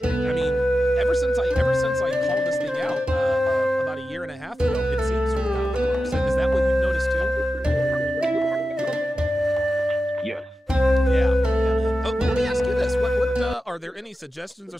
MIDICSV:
0, 0, Header, 1, 5, 480
1, 0, Start_track
1, 0, Tempo, 760456
1, 27, Time_signature, 4, 2, 24, 8
1, 8543, End_track
2, 0, Start_track
2, 0, Title_t, "Ney"
2, 0, Program_c, 0, 77
2, 7, Note_on_c, 0, 71, 89
2, 969, Note_on_c, 0, 72, 95
2, 979, Note_off_c, 0, 71, 0
2, 1330, Note_on_c, 0, 74, 90
2, 1340, Note_off_c, 0, 72, 0
2, 1688, Note_on_c, 0, 72, 78
2, 1698, Note_off_c, 0, 74, 0
2, 1933, Note_off_c, 0, 72, 0
2, 1937, Note_on_c, 0, 72, 91
2, 2708, Note_off_c, 0, 72, 0
2, 2898, Note_on_c, 0, 71, 92
2, 2952, Note_on_c, 0, 69, 75
2, 2961, Note_off_c, 0, 71, 0
2, 2989, Note_on_c, 0, 71, 93
2, 2998, Note_off_c, 0, 69, 0
2, 3144, Note_on_c, 0, 69, 81
2, 3154, Note_off_c, 0, 71, 0
2, 3380, Note_on_c, 0, 67, 78
2, 3390, Note_off_c, 0, 69, 0
2, 3622, Note_on_c, 0, 71, 75
2, 3631, Note_off_c, 0, 67, 0
2, 3862, Note_off_c, 0, 71, 0
2, 3866, Note_on_c, 0, 72, 101
2, 4824, Note_on_c, 0, 74, 93
2, 4833, Note_off_c, 0, 72, 0
2, 5182, Note_on_c, 0, 76, 99
2, 5192, Note_off_c, 0, 74, 0
2, 5537, Note_on_c, 0, 74, 82
2, 5546, Note_off_c, 0, 76, 0
2, 5778, Note_off_c, 0, 74, 0
2, 5782, Note_on_c, 0, 74, 100
2, 6551, Note_off_c, 0, 74, 0
2, 6742, Note_on_c, 0, 72, 101
2, 6983, Note_on_c, 0, 71, 85
2, 6992, Note_off_c, 0, 72, 0
2, 7221, Note_on_c, 0, 69, 86
2, 7231, Note_off_c, 0, 71, 0
2, 7458, Note_off_c, 0, 69, 0
2, 7461, Note_on_c, 0, 69, 81
2, 7702, Note_on_c, 0, 71, 89
2, 7711, Note_off_c, 0, 69, 0
2, 7752, Note_on_c, 0, 69, 76
2, 7762, Note_off_c, 0, 71, 0
2, 7791, Note_on_c, 0, 71, 95
2, 7800, Note_off_c, 0, 69, 0
2, 8543, Note_off_c, 0, 71, 0
2, 8543, End_track
3, 0, Start_track
3, 0, Title_t, "Oud"
3, 0, Program_c, 1, 24
3, 21, Note_on_c, 1, 59, 75
3, 950, Note_on_c, 1, 62, 57
3, 968, Note_off_c, 1, 59, 0
3, 981, Note_off_c, 1, 62, 0
3, 983, Note_on_c, 1, 60, 72
3, 1340, Note_off_c, 1, 60, 0
3, 1343, Note_on_c, 1, 62, 70
3, 1394, Note_off_c, 1, 62, 0
3, 1405, Note_on_c, 1, 62, 49
3, 1440, Note_off_c, 1, 62, 0
3, 1447, Note_on_c, 1, 62, 50
3, 1487, Note_off_c, 1, 62, 0
3, 1495, Note_on_c, 1, 62, 46
3, 1542, Note_off_c, 1, 62, 0
3, 1551, Note_on_c, 1, 62, 46
3, 1589, Note_off_c, 1, 62, 0
3, 1596, Note_on_c, 1, 62, 40
3, 1637, Note_off_c, 1, 62, 0
3, 1644, Note_on_c, 1, 62, 49
3, 1679, Note_off_c, 1, 62, 0
3, 1687, Note_on_c, 1, 62, 41
3, 1724, Note_off_c, 1, 62, 0
3, 1732, Note_on_c, 1, 62, 50
3, 1774, Note_off_c, 1, 62, 0
3, 1782, Note_on_c, 1, 62, 45
3, 1815, Note_off_c, 1, 62, 0
3, 1823, Note_on_c, 1, 62, 57
3, 1863, Note_off_c, 1, 62, 0
3, 1871, Note_on_c, 1, 62, 50
3, 1919, Note_off_c, 1, 62, 0
3, 1940, Note_on_c, 1, 60, 68
3, 2710, Note_off_c, 1, 60, 0
3, 2902, Note_on_c, 1, 59, 67
3, 2989, Note_off_c, 1, 59, 0
3, 2996, Note_on_c, 1, 59, 66
3, 3147, Note_off_c, 1, 59, 0
3, 3149, Note_on_c, 1, 57, 68
3, 3384, Note_off_c, 1, 57, 0
3, 3387, Note_on_c, 1, 55, 63
3, 3631, Note_off_c, 1, 55, 0
3, 3633, Note_on_c, 1, 59, 65
3, 3864, Note_on_c, 1, 60, 74
3, 3879, Note_off_c, 1, 59, 0
3, 4823, Note_off_c, 1, 60, 0
3, 4826, Note_on_c, 1, 62, 77
3, 5189, Note_off_c, 1, 62, 0
3, 5192, Note_on_c, 1, 64, 72
3, 5545, Note_off_c, 1, 64, 0
3, 5547, Note_on_c, 1, 62, 78
3, 5595, Note_off_c, 1, 62, 0
3, 5601, Note_on_c, 1, 60, 61
3, 5632, Note_off_c, 1, 60, 0
3, 5634, Note_on_c, 1, 62, 74
3, 5788, Note_off_c, 1, 62, 0
3, 5795, Note_on_c, 1, 62, 76
3, 6557, Note_off_c, 1, 62, 0
3, 6754, Note_on_c, 1, 60, 77
3, 7224, Note_on_c, 1, 57, 68
3, 7247, Note_off_c, 1, 60, 0
3, 7704, Note_off_c, 1, 57, 0
3, 7707, Note_on_c, 1, 59, 73
3, 7793, Note_off_c, 1, 59, 0
3, 7801, Note_on_c, 1, 59, 77
3, 8422, Note_off_c, 1, 59, 0
3, 8429, Note_on_c, 1, 59, 74
3, 8543, Note_off_c, 1, 59, 0
3, 8543, End_track
4, 0, Start_track
4, 0, Title_t, "Upright bass"
4, 0, Program_c, 2, 32
4, 21, Note_on_c, 2, 36, 82
4, 986, Note_on_c, 2, 48, 78
4, 996, Note_off_c, 2, 36, 0
4, 1945, Note_off_c, 2, 48, 0
4, 1945, Note_on_c, 2, 43, 91
4, 2793, Note_off_c, 2, 43, 0
4, 2905, Note_on_c, 2, 36, 75
4, 3753, Note_off_c, 2, 36, 0
4, 3867, Note_on_c, 2, 36, 82
4, 4829, Note_on_c, 2, 48, 79
4, 4838, Note_off_c, 2, 36, 0
4, 5788, Note_off_c, 2, 48, 0
4, 5788, Note_on_c, 2, 43, 96
4, 6635, Note_off_c, 2, 43, 0
4, 6750, Note_on_c, 2, 36, 83
4, 7596, Note_off_c, 2, 36, 0
4, 7706, Note_on_c, 2, 36, 86
4, 8543, Note_off_c, 2, 36, 0
4, 8543, End_track
5, 0, Start_track
5, 0, Title_t, "Tombak"
5, 25, Note_on_c, 9, 64, 73
5, 89, Note_off_c, 9, 64, 0
5, 147, Note_on_c, 9, 62, 22
5, 210, Note_off_c, 9, 62, 0
5, 261, Note_on_c, 9, 63, 63
5, 324, Note_off_c, 9, 63, 0
5, 382, Note_on_c, 9, 62, 26
5, 445, Note_off_c, 9, 62, 0
5, 744, Note_on_c, 9, 62, 26
5, 807, Note_off_c, 9, 62, 0
5, 983, Note_on_c, 9, 64, 85
5, 1046, Note_off_c, 9, 64, 0
5, 1345, Note_on_c, 9, 62, 25
5, 1408, Note_off_c, 9, 62, 0
5, 1461, Note_on_c, 9, 63, 70
5, 1524, Note_off_c, 9, 63, 0
5, 1944, Note_on_c, 9, 64, 82
5, 2007, Note_off_c, 9, 64, 0
5, 2071, Note_on_c, 9, 62, 24
5, 2134, Note_off_c, 9, 62, 0
5, 2187, Note_on_c, 9, 63, 66
5, 2250, Note_off_c, 9, 63, 0
5, 2548, Note_on_c, 9, 62, 22
5, 2611, Note_off_c, 9, 62, 0
5, 2669, Note_on_c, 9, 62, 28
5, 2732, Note_off_c, 9, 62, 0
5, 2905, Note_on_c, 9, 64, 90
5, 2968, Note_off_c, 9, 64, 0
5, 3030, Note_on_c, 9, 62, 24
5, 3093, Note_off_c, 9, 62, 0
5, 3146, Note_on_c, 9, 62, 25
5, 3210, Note_off_c, 9, 62, 0
5, 3263, Note_on_c, 9, 62, 27
5, 3326, Note_off_c, 9, 62, 0
5, 3383, Note_on_c, 9, 63, 48
5, 3440, Note_on_c, 9, 62, 55
5, 3446, Note_off_c, 9, 63, 0
5, 3503, Note_off_c, 9, 62, 0
5, 3506, Note_on_c, 9, 63, 60
5, 3566, Note_on_c, 9, 62, 65
5, 3569, Note_off_c, 9, 63, 0
5, 3626, Note_on_c, 9, 63, 66
5, 3630, Note_off_c, 9, 62, 0
5, 3684, Note_on_c, 9, 62, 72
5, 3689, Note_off_c, 9, 63, 0
5, 3747, Note_off_c, 9, 62, 0
5, 3752, Note_on_c, 9, 63, 73
5, 3816, Note_off_c, 9, 63, 0
5, 3819, Note_on_c, 9, 62, 80
5, 3875, Note_on_c, 9, 64, 85
5, 3882, Note_off_c, 9, 62, 0
5, 3938, Note_off_c, 9, 64, 0
5, 3991, Note_on_c, 9, 62, 26
5, 4054, Note_off_c, 9, 62, 0
5, 4118, Note_on_c, 9, 63, 65
5, 4181, Note_off_c, 9, 63, 0
5, 4239, Note_on_c, 9, 62, 28
5, 4303, Note_off_c, 9, 62, 0
5, 4598, Note_on_c, 9, 62, 28
5, 4661, Note_off_c, 9, 62, 0
5, 4840, Note_on_c, 9, 64, 89
5, 4903, Note_off_c, 9, 64, 0
5, 5198, Note_on_c, 9, 62, 26
5, 5261, Note_off_c, 9, 62, 0
5, 5313, Note_on_c, 9, 63, 61
5, 5376, Note_off_c, 9, 63, 0
5, 5795, Note_on_c, 9, 64, 72
5, 5858, Note_off_c, 9, 64, 0
5, 5918, Note_on_c, 9, 62, 25
5, 5981, Note_off_c, 9, 62, 0
5, 6037, Note_on_c, 9, 63, 67
5, 6100, Note_off_c, 9, 63, 0
5, 6155, Note_on_c, 9, 62, 23
5, 6218, Note_off_c, 9, 62, 0
5, 6514, Note_on_c, 9, 62, 24
5, 6577, Note_off_c, 9, 62, 0
5, 6749, Note_on_c, 9, 64, 91
5, 6812, Note_off_c, 9, 64, 0
5, 7228, Note_on_c, 9, 63, 65
5, 7291, Note_off_c, 9, 63, 0
5, 7708, Note_on_c, 9, 64, 87
5, 7771, Note_off_c, 9, 64, 0
5, 7833, Note_on_c, 9, 62, 22
5, 7896, Note_off_c, 9, 62, 0
5, 7950, Note_on_c, 9, 63, 67
5, 8014, Note_off_c, 9, 63, 0
5, 8069, Note_on_c, 9, 62, 25
5, 8133, Note_off_c, 9, 62, 0
5, 8432, Note_on_c, 9, 62, 27
5, 8495, Note_off_c, 9, 62, 0
5, 8543, End_track
0, 0, End_of_file